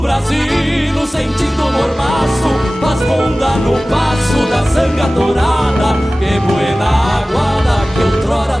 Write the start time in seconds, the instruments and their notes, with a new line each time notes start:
1.71 alto saxophone E4, high conga, long guiro
2.08 upright piano C4 E4 A4, high conga, short guiro
2.26 alto saxophone G4, short guiro
2.44 alto saxophone A4, long guiro
2.63 high conga
2.81 upright piano C4 E4 A4, high conga, short guiro
3.00 alto saxophone B4, high conga, short guiro
3.18 alto saxophone A4, high conga, long guiro
3.37 alto saxophone A4
3.55 upright piano C4 E4 A4, alto saxophone E4, high conga, short guiro
3.74 short guiro
3.92 long guiro
4.11 high conga
4.29 upright piano C4 E4 A4, high conga, short guiro
4.47 high conga, short guiro
4.65 alto saxophone E4, bombo low, high conga, high timbale, long guiro
5.02 upright piano B3 E4 G4, bombo rim, high conga, high timbale, short guiro
5.20 alto saxophone G4, high timbale, short guiro
5.37 alto saxophone A4, bombo low, high timbale, long guiro
5.76 upright piano B3 E4 G4, bombo rim, high conga, high timbale, low timbale, short guiro
5.94 high conga, high timbale, short guiro
6.11 alto saxophone G4, bombo low, high conga, high timbale, long guiro
6.31 high conga
6.49 upright piano C4 E4 G4, bombo rim, high conga, high timbale, short guiro
6.67 high timbale, short guiro
6.85 bombo low, high timbale, long guiro
7.04 high conga
7.59 fingered electric bass A1, bombo low, high conga, high timbale, long guiro
7.76 alto saxophone E4, high conga
7.95 upright piano C4 E4 A4, alto saxophone A4, bombo rim, high conga, high timbale, short guiro
8.13 high timbale, short guiro